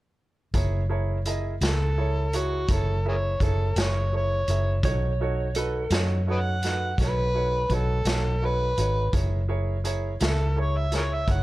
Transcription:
0.54 fingered electric bass F#1, upright piano E4 G#4 A#4 C#5, kick, closed hi-hat
0.89 upright piano E4 G#4 A#4 C#5
1.25 upright piano E4 G#4 A#4 D#5, closed hi-hat
1.61 fingered electric bass C#2, upright piano E4 G#4 A#4 E5, harmonica A4, snare, closed hi-hat
1.98 upright piano E4 G#4 A#4 C#5
2.33 upright piano E4 G#4 A#4 C#5, harmonica F#4, closed hi-hat
2.68 fingered electric bass F#1, upright piano E4 G#4 A#4 C#5, harmonica A4, kick, closed hi-hat
3.05 upright piano E4 G#4 A#4 E5, harmonica G#4 A#4 C#5
3.40 fingered electric bass F#1, upright piano E4 G#4 A#4 C#5, harmonica A4, kick, closed hi-hat
3.76 fingered electric bass F#1, upright piano E4 G#4 A#4 C#5, snare, closed hi-hat
3.80 harmonica C#5
4.13 upright piano E4 G#4 A#4 C#5, harmonica C#5
4.48 fingered electric bass F#1, upright piano E4 G#4 A#4 E5, closed hi-hat
4.83 fingered electric bass B1, upright piano D#4 F#4 A4 C#5, electric slide guitar C#5, kick, closed hi-hat
5.21 upright piano D#4 F#4 A4 C#5
5.55 upright piano D#4 F#4 A4 B4, electric slide guitar A4, closed hi-hat
5.90 fingered electric bass F#2, upright piano D#4 F#4 A4 C#5, snare, closed hi-hat
6.27 upright piano D#4 F#4 A4 C#5, harmonica B4 D#5 F#5
6.63 upright piano D#4 F#4 A4 B4, snare, closed hi-hat
6.98 fingered electric bass B1, upright piano D#4 F#4 A4 C#5, kick, snare, closed hi-hat
7.04 harmonica B4
7.34 upright piano D#4 F#4 A4 C#5
7.69 fingered electric bass B1, upright piano D#4 F#4 A4 C#5, kick, closed hi-hat
7.74 harmonica A4
8.05 fingered electric bass B1, upright piano D#4 F#4 A4 C#5, snare, closed hi-hat
8.42 upright piano D#4 F#4 A4 C#5, harmonica B4
8.78 fingered electric bass G#1, upright piano D#4 F#4 A4 C#5, closed hi-hat
9.13 fingered electric bass F#1, upright piano E4 G#4 A#4 C#5, kick, closed hi-hat
9.48 upright piano E4 G#4 A#4 C#5
9.84 upright piano E4 G#4 A#4 C#5, closed hi-hat
10.20 fingered electric bass C#2, upright piano E4 G#4 A#4 E5, snare, closed hi-hat
10.25 harmonica A4
10.56 upright piano E4 G#4 A#4 C#5
10.61 harmonica C#5
10.77 harmonica E5
10.92 upright piano E4 G#4 A#4 C#5, harmonica G#4 A#4 C#5, snare, closed hi-hat
11.14 harmonica E5
11.28 fingered electric bass F#1, upright piano E4 G#4 A#4 C#5, harmonica F#5, kick, closed hi-hat

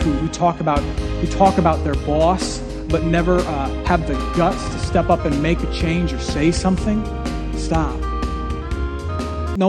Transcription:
Already playing: tonewheel organ D#3 G#3 C4 G#4, horn section C4 D#4 G#4
0.01 analog synth bass G#1, tine electric piano C4 D#4 G#4 C5, kick, snare, crash
0.76 analog synth bass G#1, tine electric piano C4 D#4 G#4, kick, snare, crash
0.97 analog synth bass G#1, tine electric piano G#2 C4 D#4 G#4 C5, french horn section D#3 G#3 C4 D#4, tonewheel organ G#3 C4 D#4, kick, crash, tambourine
1.25 closed hi-hat, tambourine
1.35 tine electric piano C4 D#4 G#4 C5
1.45 analog synth bass D#2, snare, clap, closed hi-hat, tambourine
1.72 tine electric piano C4 D#4 G#4 A#4, closed hi-hat, tambourine
1.93 analog synth bass C2, tonewheel organ G#3 C4 D#4, kick, closed hi-hat, tambourine
2.07 tine electric piano C4 D#4 G#4 C5
2.21 clap, closed hi-hat, tambourine
2.41 analog synth bass F1, tine electric piano C4 D#4 G#4 A#4, snare, clap, closed hi-hat, tambourine
2.48 tine electric piano C5
2.69 analog synth bass G1, snare, closed hi-hat, tambourine
2.89 analog synth bass G#1, tine electric piano G#2 C4 D#4 G#4 D#5, tonewheel organ G#3 C4 D#4, kick, closed hi-hat, tambourine
3.18 closed hi-hat, tambourine
3.28 tine electric piano C4 D#4 G#4 C5
3.38 analog synth bass C2, snare, clap, closed hi-hat, tambourine
3.65 tine electric piano C4 D#4 G#4 C5, closed hi-hat, tambourine
3.86 analog synth bass A#1, kick, snare, tambourine
4.00 tine electric piano C4 D#4 G#4 D#5
4.14 tenor saxophone G4, tine electric piano C5 G#5, clap, tambourine
4.19 snare
4.34 analog synth bass F1, tine electric piano D#5 C6, snare, clap, tambourine
4.51 snare
4.62 analog synth bass G1, tine electric piano C5 G#5, tambourine
4.67 tenor saxophone F4, floor tom
4.83 analog synth bass G#1, tine electric piano G#2 C4 F4 G#4 A#4, tonewheel organ F3 A#3 C4 G#4, french horn section G#3 A#3 C4 F4, kick, closed hi-hat
5.10 analog synth bass C2, closed hi-hat
5.19 tenor saxophone D#4
5.32 analog synth bass A#1, tine electric piano C4 F4 G#4 C5, snare, closed hi-hat
5.57 tenor saxophone C4, tine electric piano C4 F4 G#4 A#4, closed hi-hat
5.80 analog synth bass C2, tine electric piano C4 F4 G#4 C5, kick, closed hi-hat
6.08 closed hi-hat
6.18 tine electric piano C4 F4 G#4 A#4
6.27 analog synth bass F1, tenor saxophone C4, kick, snare, closed hi-hat
6.56 analog synth bass G1, tine electric piano C4 F4 G#4 A#4, kick, closed hi-hat
6.77 analog synth bass F1, tonewheel organ D#3 G3 A#3 G5, tenor saxophone A#3, tine electric piano A#3 D#4 G4 G#4, french horn section D#4 F4, kick, closed hi-hat
6.83 tonewheel organ G#3
7.04 analog synth bass C2, closed hi-hat
7.26 analog synth bass G#1, tine electric piano A#3 D#4 G4 A#4, snare, closed hi-hat
7.53 tine electric piano A#3 D#4 G4 A#4, closed hi-hat
7.74 analog synth bass A#1, tine electric piano A#3 D#4 G4 A#4, kick, closed hi-hat
7.88 snare
8.02 tenor saxophone G4, closed hi-hat
8.12 tine electric piano A#3 D#4 G4 A#4
8.23 analog synth bass A#1, kick, snare, closed hi-hat
8.50 analog synth bass C2, tine electric piano A#3 D#4 G4 A#4, kick, closed hi-hat
8.62 tenor saxophone F4
8.71 analog synth bass C#2, tine electric piano C#3 A#3 C#4 E4 G#4, tonewheel organ F3 A#3 C#4 G#4, french horn section C#4 F4, kick, closed hi-hat
8.77 tine electric piano F4
8.98 analog synth bass F2, closed hi-hat
9.09 tenor saxophone D#4
9.19 analog synth bass D#2, tine electric piano A#3 C#4 F4 G#4, snare, closed hi-hat
9.46 tine electric piano A#3 C#4 F4 G#4, tenor saxophone F4, closed hi-hat

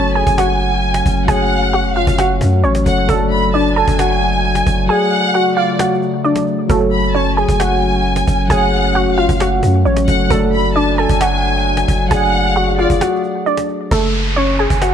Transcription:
Already playing: 808-style bass F#1, tine electric piano F#3 F#4 A4 C#5, ambient pad F#3 A3 C#4, synth pluck C#4 C#5, violin section A5
0.15 synth pluck G#4 G#5, violin section G#5, cajon slap
0.27 808-style bass F#1, cajon bass
0.38 synth pluck F#4 F#5, cajon slap
0.61 cajon slap
0.83 cajon slap
0.94 cajon slap
1.06 808-style bass F#1, cajon bass
1.17 cajon slap
1.25 808-style bass F#1, tine electric piano F#3 F#4, synth pluck G#4 G#5, violin section F#5, cajon bass
1.29 tine electric piano A3 C#5
1.73 synth pluck F#4 F#5, cajon slap
1.85 808-style bass F1
1.96 808-style bass F#1, synth pluck F4 F5, violin section F5, cajon slap
2.07 808-style bass F#1, cajon bass
2.18 synth pluck F#4 F#5, cajon slap
2.41 808-style bass F#2, cajon bass
2.64 808-style bass A1, synth pluck C#4 C#5, cajon slap
2.75 cajon slap
2.85 808-style bass F#1, tine electric piano F#3 F#4 A4 C#5, violin section F#5, cajon bass
3.06 808-style bass F#1, brass ensemble A2 D3 F#3, tine electric piano F#3 F#4, synth pluck A3 A4, ambient pad D4, cajon bass
3.10 tine electric piano A4 D5
3.31 violin section B5, cajon slap
3.54 synth pluck D4 D5, violin section A5, cajon slap
3.76 synth pluck A4 A5, violin section G#5, cajon slap
3.88 808-style bass F#1, cajon bass
3.99 synth pluck F#4 F#5, cajon slap
4.21 cajon slap
4.44 cajon slap
4.55 cajon slap
4.67 808-style bass F#1, cajon bass
4.86 ambient pad C#3, tine electric piano F#3 F#4, synth pluck G#4 G#5, violin section F#5, cajon slap
4.90 tine electric piano A3 D5
5.34 synth pluck F#4 F#5, cajon slap
5.57 synth pluck F4 F5, violin section D5, cajon slap
5.79 synth pluck F#4 F#5, cajon slap
5.94 cajon slap
6.02 cajon slap
6.24 synth pluck D4 D5, cajon slap
6.36 cajon slap
6.47 cajon slap
6.67 808-style bass F#1, brass ensemble A2 C#3 F#3, tine electric piano F#3 F#4, synth pluck A3 A4, ambient pad C#4, cajon bass
6.71 tine electric piano A4 C#5
6.92 violin section B5, cajon slap
7.15 synth pluck C#4 C#5, violin section A5, cajon slap
7.37 synth pluck G#4 G#5, violin section G#5, cajon slap
7.49 808-style bass F#1, cajon bass
7.60 synth pluck F#4 F#5, cajon slap
7.82 cajon slap
8.05 cajon slap
8.16 cajon slap
8.27 808-style bass F#1, cajon bass
8.47 808-style bass F#1, tine electric piano F#3 F#4, synth pluck G#4 G#5, violin section F#5, cajon bass
8.51 tine electric piano A3 C#5
8.95 synth pluck F#4 F#5, cajon slap
9.06 808-style bass F1
9.18 808-style bass F#1, synth pluck F4 F5, violin section F5, cajon slap
9.29 808-style bass F#1, cajon bass
9.40 synth pluck F#4 F#5, cajon slap
9.63 808-style bass F#2, cajon bass
9.85 808-style bass A1, synth pluck C#4 C#5, cajon slap
9.97 cajon slap
10.06 808-style bass F#1, tine electric piano F#3 F#4 A4 C#5, violin section F#5, cajon bass
10.27 808-style bass F#1, brass ensemble A2 D3 F#3, tine electric piano F#3 F#4, ambient pad F#3 A3 D4, synth pluck A3 A4, cajon bass
10.31 tine electric piano A4 D5
10.53 violin section B5, cajon slap
10.76 synth pluck D4 D5, violin section A5, cajon slap
10.98 synth pluck A4 A5, violin section G#5, cajon slap
11.09 808-style bass F#1, cajon bass
11.21 synth pluck F#4 F#5, cajon slap
11.43 cajon slap
11.66 cajon slap
11.77 cajon slap
11.88 808-style bass F#1, cajon bass
12.08 808-style bass F#1, tine electric piano F#3 F#4, ambient pad G#4, synth pluck G#4 G#5, violin section F#5, cajon bass
12.12 tine electric piano A3 D5
12.56 synth pluck F#4 F#5, cajon slap
12.79 synth pluck F4 F5, violin section D5, cajon slap
12.90 808-style bass F#1, cajon bass
13.01 synth pluck F#4 F#5, cajon slap
13.09 cajon slap
13.16 cajon slap
13.24 cajon slap
13.46 synth pluck D4 D5, cajon slap
13.57 cajon slap
13.69 cajon slap
13.91 808-style bass F#1, synth pluck A3 A4, cajon bass, downlifter
14.14 cajon slap
14.36 synth pluck C#4 C#5, cajon slap
14.59 synth pluck G#4 G#5, cajon slap
14.70 808-style bass F#1, cajon bass
14.82 synth pluck F#4 F#5, cajon slap

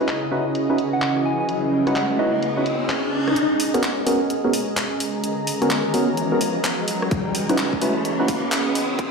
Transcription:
Already playing: analog synth pad C#3 E4 F#4 G#4 B4 D#5, ambient pad C#4 G#4 D#5 A#5, riser
0.08 clap, closed hi-hat
0.32 synth stab C#4 D#4 E4 F#4 B4
0.55 closed hi-hat
0.70 synth stab C#4 D#4 E4 F#4 B4
0.78 closed hi-hat
0.93 soft synth lead F#5
1.02 clap, closed hi-hat
1.17 cross-stick
1.25 soft synth lead G#5
1.40 soft synth lead G#5
1.49 closed hi-hat
1.87 synth stab C#4 D#4 E4 F#4 B4, soft synth lead F#5, cross-stick, closed hi-hat
1.96 soft synth lead F#5, clap, closed hi-hat
2.19 synth stab C#4 D#4 E4 F#4 B4, soft synth lead D#5
2.34 soft synth lead D#5
2.43 closed hi-hat
2.57 synth stab C#4 D#4 E4 F#4 B4
2.66 closed hi-hat
2.89 cross-stick, clap, closed hi-hat
3.28 cross-stick, closed hi-hat
3.36 analog synth pad G#3 C#4 F#4 A#4 B4 D#5, closed hi-hat, riser
3.60 open hi-hat
3.74 synth stab B3 C#4 F#4 G#4 A#4, cross-stick, closed hi-hat
3.83 clap, closed hi-hat
4.06 synth stab B3 C#4 F#4 G#4 A#4, open hi-hat
4.30 closed hi-hat
4.44 synth stab B3 C#4 F#4 G#4 A#4
4.50 ambient pad A#5, open hi-hat
4.77 clap, closed hi-hat
5.00 open hi-hat
5.24 closed hi-hat
5.47 open hi-hat
5.62 synth stab B3 C#4 F#4 G#4 A#4, cross-stick, closed hi-hat
5.71 clap, closed hi-hat
5.94 synth stab B3 C#4 F#4 G#4 A#4, open hi-hat
6.17 closed hi-hat
6.32 synth stab B3 C#4 F#4 G#4 A#4
6.41 open hi-hat
6.64 cross-stick, clap, closed hi-hat
6.88 open hi-hat
7.02 cross-stick
7.11 analog synth pad C#3 E3 G#4, ambient pad C#4, kick, closed hi-hat
7.35 open hi-hat
7.49 synth stab C#4 D#4 E4 F#4 B4, cross-stick, closed hi-hat
7.58 clap, closed hi-hat
7.73 ambient pad G#4, kick
7.81 synth stab C#4 D#4 E4 F#4 B4, open hi-hat
8.05 closed hi-hat
8.20 synth stab C#4 D#4 E4 F#4 B4
8.28 kick, open hi-hat
8.52 clap, closed hi-hat
8.75 open hi-hat
8.99 analog synth pad C#5, kick, closed hi-hat

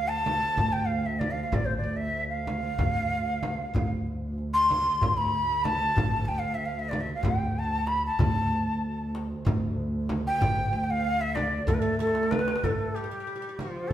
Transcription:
Already playing: upright bass D2, double bass D2
0.08 ney A5
0.26 darbuka tek, frame drum
0.57 upright bass D2, frame drum, darbuka dum
0.72 ney G5
0.85 ney F5
0.90 darbuka ka
1.06 ney E5
1.19 ney D5, frame drum
1.31 ney F5
1.43 ney F5
1.52 upright bass A1, ney D5, frame drum, darbuka dum
1.65 ney C5
1.77 ney D5
1.83 upright bass D2, darbuka ka
1.97 ney E5
2.29 ney F5
2.47 darbuka tek, frame drum
2.78 upright bass D2, frame drum, darbuka dum
3.43 darbuka tek, frame drum
3.73 upright bass D2, double bass D2, darbuka dum, frame drum
4.07 darbuka ka
4.38 darbuka ka
4.54 ney C6
4.70 darbuka tek, frame drum
5.01 upright bass D2, darbuka dum, frame drum
5.17 ney B5
5.34 darbuka ka
5.64 ney A5, darbuka tek, frame drum
5.96 upright bass A1, darbuka dum, frame drum
6.25 upright bass D2, ney G5 A5, darbuka ka
6.39 ney F5
6.55 ney E5
6.61 darbuka ka
6.65 ney F5
6.79 ney E5
6.89 ney D5, darbuka tek
6.93 frame drum
7.01 ney E5
7.14 ney F5
7.23 upright bass D2, ney G5, darbuka dum, frame drum
7.56 ney A5, darbuka ka
7.87 ney B5, darbuka tek
8.06 ney A5
8.18 double bass D2, upright bass D2, darbuka dum, frame drum
8.51 darbuka ka
8.83 darbuka ka
9.15 darbuka tek
9.45 upright bass D2, darbuka dum, frame drum
9.79 darbuka ka
10.09 darbuka tek, frame drum
10.27 ney G5
10.40 upright bass A1, darbuka dum, frame drum
10.73 upright bass D2, darbuka ka
10.84 ney G5
10.91 ney F5
11.05 darbuka ka
11.21 ney E5
11.35 ney D5, darbuka tek, frame drum
11.67 upright bass D2, oud A3, ney A4, darbuka dum, frame drum
11.74 ney B4
11.80 oud A3, ney A4
11.99 oud A3, ney A4, darbuka tek
12.07 darbuka ka
12.15 darbuka tek
12.23 darbuka ka
12.31 ney B4, darbuka tek, frame drum
12.39 darbuka ka
12.48 darbuka tek
12.56 darbuka ka
12.64 oud A3, ney A4, frame drum, darbuka dum
12.95 oud G3, ney G4
13.04 oud G3
13.11 oud G3
13.20 oud G3
13.27 oud G3, darbuka ka
13.36 oud G3
13.42 oud G3
13.49 oud G3
13.58 oud F3, ney F4, darbuka tek, frame drum
13.88 ney A4

